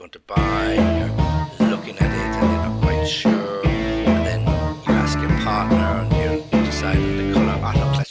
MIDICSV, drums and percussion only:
0, 0, Header, 1, 2, 480
1, 0, Start_track
1, 0, Tempo, 410397
1, 432, Time_signature, 4, 2, 24, 8
1, 9398, End_track
2, 0, Start_track
2, 0, Title_t, "Drums"
2, 423, Note_on_c, 9, 46, 59
2, 429, Note_on_c, 9, 36, 98
2, 540, Note_off_c, 9, 46, 0
2, 546, Note_off_c, 9, 36, 0
2, 901, Note_on_c, 9, 46, 58
2, 909, Note_on_c, 9, 38, 110
2, 1018, Note_off_c, 9, 46, 0
2, 1026, Note_off_c, 9, 38, 0
2, 1389, Note_on_c, 9, 36, 99
2, 1389, Note_on_c, 9, 46, 57
2, 1506, Note_off_c, 9, 36, 0
2, 1506, Note_off_c, 9, 46, 0
2, 1863, Note_on_c, 9, 46, 57
2, 1871, Note_on_c, 9, 38, 102
2, 1980, Note_off_c, 9, 46, 0
2, 1988, Note_off_c, 9, 38, 0
2, 2349, Note_on_c, 9, 36, 107
2, 2350, Note_on_c, 9, 46, 57
2, 2466, Note_off_c, 9, 36, 0
2, 2467, Note_off_c, 9, 46, 0
2, 2823, Note_on_c, 9, 46, 56
2, 2831, Note_on_c, 9, 38, 110
2, 2940, Note_off_c, 9, 46, 0
2, 2948, Note_off_c, 9, 38, 0
2, 3310, Note_on_c, 9, 36, 102
2, 3313, Note_on_c, 9, 46, 54
2, 3427, Note_off_c, 9, 36, 0
2, 3430, Note_off_c, 9, 46, 0
2, 3793, Note_on_c, 9, 46, 53
2, 3801, Note_on_c, 9, 38, 103
2, 3910, Note_off_c, 9, 46, 0
2, 3918, Note_off_c, 9, 38, 0
2, 4270, Note_on_c, 9, 36, 103
2, 4273, Note_on_c, 9, 46, 54
2, 4387, Note_off_c, 9, 36, 0
2, 4390, Note_off_c, 9, 46, 0
2, 4749, Note_on_c, 9, 46, 53
2, 4757, Note_on_c, 9, 38, 107
2, 4866, Note_off_c, 9, 46, 0
2, 4874, Note_off_c, 9, 38, 0
2, 5229, Note_on_c, 9, 36, 99
2, 5232, Note_on_c, 9, 46, 58
2, 5346, Note_off_c, 9, 36, 0
2, 5349, Note_off_c, 9, 46, 0
2, 5710, Note_on_c, 9, 46, 56
2, 5719, Note_on_c, 9, 38, 106
2, 5827, Note_off_c, 9, 46, 0
2, 5836, Note_off_c, 9, 38, 0
2, 6190, Note_on_c, 9, 36, 105
2, 6194, Note_on_c, 9, 46, 61
2, 6307, Note_off_c, 9, 36, 0
2, 6311, Note_off_c, 9, 46, 0
2, 6668, Note_on_c, 9, 46, 53
2, 6676, Note_on_c, 9, 38, 107
2, 6785, Note_off_c, 9, 46, 0
2, 6793, Note_off_c, 9, 38, 0
2, 7146, Note_on_c, 9, 46, 57
2, 7148, Note_on_c, 9, 36, 98
2, 7263, Note_off_c, 9, 46, 0
2, 7265, Note_off_c, 9, 36, 0
2, 7633, Note_on_c, 9, 46, 51
2, 7642, Note_on_c, 9, 38, 103
2, 7750, Note_off_c, 9, 46, 0
2, 7759, Note_off_c, 9, 38, 0
2, 8109, Note_on_c, 9, 36, 107
2, 8113, Note_on_c, 9, 46, 54
2, 8226, Note_off_c, 9, 36, 0
2, 8230, Note_off_c, 9, 46, 0
2, 8596, Note_on_c, 9, 46, 56
2, 8604, Note_on_c, 9, 38, 112
2, 8713, Note_off_c, 9, 46, 0
2, 8721, Note_off_c, 9, 38, 0
2, 9067, Note_on_c, 9, 36, 103
2, 9071, Note_on_c, 9, 46, 56
2, 9184, Note_off_c, 9, 36, 0
2, 9188, Note_off_c, 9, 46, 0
2, 9398, End_track
0, 0, End_of_file